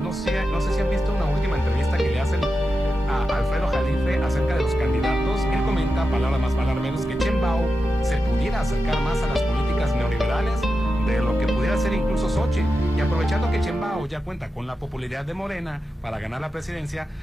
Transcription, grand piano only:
0.00 0.28 A3 medium
0.00 0.04 D#4 medium
0.00 0.25 D#4 soft
0.26 1.34 G3 medium
0.48 0.90 D4 soft
0.70 1.12 G4 medium
0.91 1.77 D4 medium
1.14 1.56 G4 medium
1.36 1.99 G3 medium
1.58 2.43 G4 medium
1.79 2.21 D4 medium
2.00 3.08 G3 medium
2.22 2.64 D4 soft
2.44 2.86 G4 medium
2.66 3.51 D4 medium
2.88 3.30 G4 medium
3.09 3.72 G3 medium
3.31 3.73 G4 medium
3.53 3.74 D4 medium
3.73 4.81 C3 medium
3.95 4.38 G3 soft
4.17 4.59 D#4 medium
4.39 5.24 G3 medium
4.60 5.03 D#4 medium
4.82 5.45 C3 medium
5.04 5.88 D#4 medium
5.26 5.67 G3 medium
5.46 6.53 C3 medium
5.69 6.11 G3 soft
5.90 6.32 D#4 medium
6.12 6.96 G3 medium
6.34 6.75 D#4 medium
6.55 7.17 C3 medium
6.77 7.18 D#4 medium
6.98 7.19 G3 soft
7.19 8.25 A#3 medium
7.41 7.82 G4 medium
7.62 9.30 A#4 medium
7.84 8.69 G4 medium
8.27 8.90 A#3 soft
8.70 9.11 G4 medium
8.91 9.97 A#3 medium
9.13 9.55 G4 medium
9.34 9.75 A4 medium
9.56 10.40 G4 medium
9.77 10.19 A4 medium
9.99 10.61 A#3 medium
10.21 10.62 A4 medium
10.41 10.62 G4 soft
10.62 11.05 A3 medium
10.85 11.27 D#4 soft
11.06 11.48 A3 medium
11.29 11.70 D#4 medium
11.50 11.91 A3 medium
11.71 12.12 D#4 medium
11.93 12.35 A3 medium
12.14 12.35 D#4 medium
12.36 14.04 D3 medium
12.58 13.01 A3 soft
12.79 13.45 F4 soft
13.02 14.04 A3 medium
13.24 13.66 A4 medium
13.24 13.45 G5 medium
13.46 13.89 F4 medium
13.46 13.67 F5 medium
13.68 14.04 A4 medium
13.68 14.04 D5 medium
13.90 14.04 F4 soft

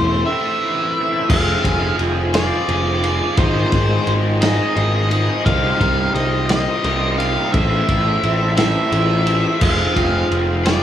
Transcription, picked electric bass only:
0.00 0.23 E1 medium
1.30 1.55 F1 loud
1.65 1.90 F1 medium
1.99 2.50 F1 medium
2.69 3.20 F1 medium
3.38 3.63 G#1 loud
3.73 3.98 G#1 medium
4.07 4.58 G#1 medium
4.76 5.28 G#1 medium
5.46 5.72 C2 loud
5.81 6.06 C2 medium
6.15 6.66 C2 medium
6.84 7.36 C2 medium
7.54 7.80 A1 loud
7.89 8.14 A1 medium
8.23 8.75 A1 medium
8.92 9.43 A1 medium
9.62 9.87 F1 loud
9.96 10.22 F1 loud
10.31 10.82 F1 medium

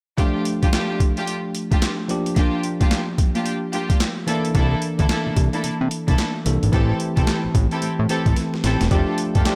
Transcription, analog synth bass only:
4.55 4.75 C2 loud
4.99 5.07 D2 medium
5.27 5.31 C2 soft
5.37 5.49 C2 medium
5.64 5.71 C3 medium
5.81 5.88 C3 medium
6.08 6.16 C2 medium
6.46 6.59 C2 medium
6.63 6.70 G#1 medium
6.73 6.93 A1 loud
7.17 7.25 C2 medium
7.45 7.49 A1 soft
7.55 7.67 A1 loud
7.82 7.89 A2 medium
7.99 8.07 A2 medium
8.26 8.34 A1 medium
8.64 8.77 A1 medium
8.81 8.89 E1 loud
8.91 9.04 F1 loud
9.35 9.43 G1 medium

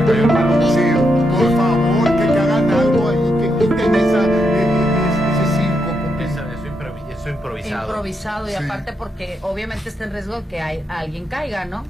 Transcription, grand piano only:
0.00 0.23 E4 medium
0.00 0.25 F4 medium
0.00 0.28 D5 medium
0.24 3.76 A#3 medium
0.30 3.78 F4 medium
0.35 3.81 D5 medium
3.71 7.31 E4 medium
3.82 7.43 F4 medium
3.94 7.54 D5 medium

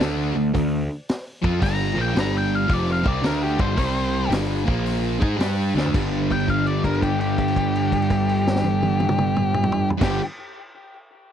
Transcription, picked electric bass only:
0.00 0.33 D2 loud
0.35 0.52 D2 medium
0.55 0.87 D2 medium
1.44 1.60 F2 loud
1.62 1.95 G1 medium
1.97 2.14 A#1 medium
2.15 2.65 G1 loud
2.69 3.03 F1 loud
3.05 3.22 C2 medium
3.23 3.56 D2 medium
3.59 3.76 G1 medium
3.77 4.27 C2 loud
4.30 4.64 G1 medium
4.68 5.18 A#1 medium
5.22 5.38 G#2 medium
5.39 5.72 G2 medium
5.75 5.91 D2 loud
5.94 9.88 G1 loud
10.01 10.19 G1 medium

